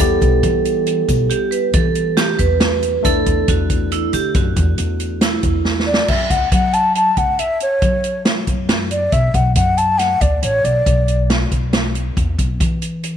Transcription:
Already playing: tine electric piano G3
0.00 upright bass E2, tine electric piano B3 E4 G4, vibraphone A4, shaker
0.21 upright bass B1, kick, closed hi-hat, shaker
0.43 upright bass E3, kick, closed hi-hat, shaker
0.65 closed hi-hat, shaker
0.86 closed hi-hat
1.08 upright bass B1, kick, closed hi-hat, shaker
1.30 vibraphone G4, closed hi-hat
1.51 vibraphone B4, closed hi-hat, shaker
1.73 upright bass E3, vibraphone A4, kick, closed hi-hat
1.95 closed hi-hat
2.17 vibraphone G4, snare, closed hi-hat, shaker
2.39 upright bass E2, vibraphone B4, kick, closed hi-hat, shaker
2.60 snare, closed hi-hat, shaker
2.83 closed hi-hat
3.03 upright bass E2, tine electric piano A3 D4 E4 A4, vibraphone A4, kick, closed hi-hat, shaker
3.26 upright bass E2, kick, closed hi-hat
3.48 upright bass E2, vibraphone F#4, kick, closed hi-hat
3.70 kick, closed hi-hat
3.92 vibraphone E4, closed hi-hat, shaker
4.13 upright bass D3, vibraphone G4, closed hi-hat, shaker
4.34 upright bass F#2, vibraphone F#4, kick, closed hi-hat
4.56 upright bass E2, kick, closed hi-hat
4.78 upright bass E2, closed hi-hat, shaker
5.00 closed hi-hat, shaker
5.21 vibraphone E4, snare, closed hi-hat, shaker
5.43 upright bass E2, kick, closed hi-hat
5.65 snare
5.79 snare
5.86 flute D5
5.94 snare
6.08 upright bass F#2, flute E5, kick, crash
6.30 upright bass C#2, flute F#5, kick, closed hi-hat
6.52 upright bass F#3, flute F#5, kick, closed hi-hat
6.73 flute A5, closed hi-hat
6.95 flute A5, closed hi-hat
7.17 upright bass C#2, flute F#5, kick, closed hi-hat
7.39 flute E5, closed hi-hat
7.60 flute C#5, closed hi-hat
7.82 upright bass F#3, kick, closed hi-hat
8.04 closed hi-hat
8.25 snare, closed hi-hat
8.47 upright bass F#2, kick, closed hi-hat
8.69 snare, closed hi-hat
8.91 flute D5, closed hi-hat
9.12 upright bass B1, flute E5, kick, closed hi-hat
9.34 upright bass B1, flute F#5, kick, closed hi-hat
9.55 upright bass F#2, flute F#5, kick, closed hi-hat
9.78 flute A5, closed hi-hat
9.98 flute F#5, snare, closed hi-hat
10.21 upright bass D2, flute D5, kick, closed hi-hat
10.42 upright bass A1, flute C#5, closed hi-hat
10.64 upright bass B1, flute D5, closed hi-hat
10.86 upright bass B1, kick, closed hi-hat
11.08 closed hi-hat
11.30 snare, closed hi-hat
11.52 upright bass B1, kick, closed hi-hat
11.73 snare, closed hi-hat
11.95 closed hi-hat
12.17 upright bass E2, kick, closed hi-hat
12.39 upright bass B1, kick, closed hi-hat
12.60 upright bass E3, kick, closed hi-hat
12.82 closed hi-hat
13.03 closed hi-hat

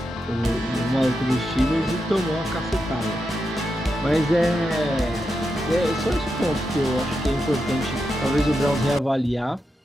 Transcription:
Already playing: fingered electric bass F1, distorted electric guitar F3 A3 C4 F4, clean electric guitar A3 F4, felt piano C5
0.16 fingered electric bass F1, distorted electric guitar F3 A3 C4 F4
0.44 fingered electric bass A1, distorted electric guitar A2 E3 A3 C4 E4, cello E4, felt piano E5, kick, snare, crash
0.73 fingered electric bass A1, distorted electric guitar A2 E3 A3 C4 E4, cello E4, snare
0.99 fingered electric bass A1, distorted electric guitar A2 E3 A3 C4, cello G4, snare
1.04 distorted electric guitar E4
1.29 fingered electric bass A1, distorted electric guitar A2 E3 A3 C4 E4, cello A4, snare
1.58 fingered electric bass G2, distorted electric guitar A2 E3 A3 C4 E4, cello A4, felt piano D5, kick, snare
1.86 fingered electric bass A1, distorted electric guitar A2 E3 A3 C4 E4, felt piano C5, snare
2.16 fingered electric bass A1, distorted electric guitar A2 E3 A3 C4 E4, snare
2.44 fingered electric bass A1, distorted electric guitar A2 E3 A3 C4 E4, snare
2.72 fingered electric bass A1, distorted electric guitar A2 E3 A3 C4 E4, cello E4, felt piano E5, kick, snare
3.00 fingered electric bass A1, distorted electric guitar A2 E3 A3 C4 E4, cello E4, snare
3.28 fingered electric bass A1, distorted electric guitar A2 E3 A3 C4 E4, cello G4, snare
3.57 fingered electric bass A1, distorted electric guitar A2 E3 A3 C4 E4, cello A4, snare
3.85 fingered electric bass A1, distorted electric guitar A2 E3 A3 C4 E4, cello A4, felt piano D5, kick, snare
4.14 distorted electric guitar A2 E3 A3 C4 E4, felt piano C5, snare
4.41 fingered electric bass A1, distorted electric guitar A2 E3 A3 C4 E4, snare
4.70 fingered electric bass A1, distorted electric guitar A2 E3 A3 C4 E4, snare
4.98 fingered electric bass F1, distorted electric guitar F2 C3 F3 A3 C4 F4, cello F4, felt piano E5, kick, snare
5.14 snare
5.27 fingered electric bass F1, distorted electric guitar F2 C3 F3 A3 C4 F4, cello F4, snare
5.42 snare
5.55 fingered electric bass F1, distorted electric guitar F2 C3 F3 A3 C4 F4, cello G4, snare
5.70 snare
5.84 fingered electric bass F1, distorted electric guitar F2 C3 F3 A3 C4 F4, cello A4, snare
5.98 snare
6.12 fingered electric bass D2, distorted electric guitar F2 C3 F3 A3 C4 F4, cello A4, felt piano D5, kick, snare
6.27 snare
6.40 fingered electric bass F1, distorted electric guitar F2 C3 F3 A3 C4 F4, felt piano C5, snare
6.55 snare
6.68 fingered electric bass F1, distorted electric guitar F2 C3 F3 A3 C4 F4, snare
6.84 snare
6.96 fingered electric bass F1, distorted electric guitar F2 C3 F3 A3 C4 F4, snare
7.11 snare
7.24 fingered electric bass F1, distorted electric guitar F2 C3 F3 A3 C4 F4, cello F4, felt piano E5, kick, snare
7.39 snare
7.53 fingered electric bass F1, distorted electric guitar F2 C3 F3 A3 C4 F4, cello F4, snare
7.67 snare
7.81 fingered electric bass F1, distorted electric guitar F2 C3 F3 A3 C4 F4, cello G4, snare
7.96 snare
8.09 fingered electric bass F1, distorted electric guitar F2 C3 F3 A3 C4 F4, cello A4, snare
8.24 snare
8.37 fingered electric bass F1, distorted electric guitar F2 C3 F3 A3 C4 F4, cello A4, felt piano D5, kick, snare
8.52 snare
8.59 snare
8.65 distorted electric guitar F2 C3 F3 A3 C4 F4, felt piano C5, snare
8.74 snare
8.81 snare
8.88 snare
8.94 fingered electric bass F1, distorted electric guitar F2 C3 F3 A3 C4, snare

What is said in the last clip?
o, o maluco dos Steelers e tomou uma cacetada. Mas é, é só esse ponto que eu acho que é importante, talvez o Browns reavaliar